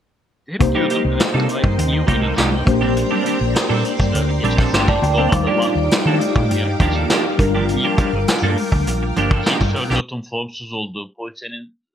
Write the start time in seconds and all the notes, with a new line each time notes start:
0.59 C2 A#3 D#4 G4 A#4 C5 D#5 G5 C6, muted clean electric guitar stroke, kick, closed hi-hat
0.75 G3 A#3 D#4 G4
0.90 G3 A#3 D#4 G4, closed hi-hat
1.05 C2, muted clean electric guitar stroke
1.19 muted clean electric guitar stroke, snare, closed hi-hat
1.34 C3 G3 A#3 D#4 A4
1.49 muted clean electric guitar stroke, closed hi-hat
1.64 G2, muted clean electric guitar stroke, kick
1.78 D#2, muted clean electric guitar stroke, closed hi-hat
1.92 muted clean electric guitar stroke
2.07 C2 G3 A#3 D#4 G4, kick, closed hi-hat
2.22 G3 A#3 D#4 A4
2.36 C2 G3 A#3 D#4 G4, snare, closed hi-hat
2.51 muted clean electric guitar stroke
2.66 A#1 A#3 D4 G4 C5 D5, muted clean electric guitar stroke, kick, closed hi-hat
2.81 G3 C4 D4 G4
2.96 muted clean electric guitar stroke, closed hi-hat
3.11 G3 C4 D4 G4
3.25 G3 C4 D4 G4, closed hi-hat
3.40 A#1, muted clean electric guitar stroke
3.54 muted clean electric guitar stroke, muted fingered electric bass stroke, snare, closed hi-hat
3.69 A#2 G3 C4 D4 A4
3.85 muted clean electric guitar stroke, closed hi-hat
3.99 G2, muted clean electric guitar stroke, kick
4.14 D2, muted clean electric guitar stroke, closed hi-hat
4.29 muted clean electric guitar stroke
4.43 A#1 G3 C4 D4 G4, closed hi-hat
4.58 G3 C4 D4 A4, kick, snare
4.73 G1 G3 C4 D4 G4 G5 C6, snare, closed hi-hat
4.88 D5 A5, muted clean electric guitar stroke, kick
5.02 D2 D5 G5, muted clean electric guitar stroke, closed hi-hat
5.18 G3 C4 D4 G4 C5 F5
5.31 D#2 G3 D#4 F4 G4 D5 F5 D6, muted clean electric guitar stroke, kick, closed hi-hat
5.47 F3 A#3 D4 G4
5.61 F3 A#3 D4 G4, closed hi-hat
5.75 D#2, muted clean electric guitar stroke
5.90 muted fingered electric bass stroke, muted clean electric guitar stroke, snare, closed hi-hat
6.05 D#3 F3 A#3 D4 A4
6.21 muted clean electric guitar stroke, closed hi-hat
6.36 A#2, muted clean electric guitar stroke, kick
6.50 G2, muted clean electric guitar stroke, closed hi-hat
6.66 muted clean electric guitar stroke
6.80 D#2 F3 A#3 D4 G4, kick, closed hi-hat
6.95 F3 A#3 D4 A4
7.10 F3 A#3 D4 G4, snare, closed hi-hat
7.26 muted clean electric guitar stroke
7.38 G1 G3 D4 F4 A#4 G5 D6, muted clean electric guitar stroke, kick, closed hi-hat
7.55 F3 A#3 D4 G4
7.69 muted clean electric guitar stroke, closed hi-hat
7.84 F3 A#3 D4 G4
7.98 F3 A#3 D4 G4, kick, closed hi-hat
8.13 G1, muted clean electric guitar stroke
8.28 muted clean electric guitar stroke, snare, closed hi-hat
8.42 G2 F3 A#3 D4 A4
8.57 muted clean electric guitar stroke, open hi-hat
8.72 D2, muted clean electric guitar stroke, kick
8.87 A#1, muted clean electric guitar stroke, closed hi-hat
9.03 muted clean electric guitar stroke
9.16 G1 F3 A#3 D4 G4, closed hi-hat
9.31 F3 A#3 D4 A4, kick
9.46 F3 A#3 D4 G4, snare, closed hi-hat
9.61 G2, muted clean electric guitar stroke, kick
9.76 muted clean electric guitar stroke, open hi-hat
9.90 B1 F3 A#3 D4 G4, snare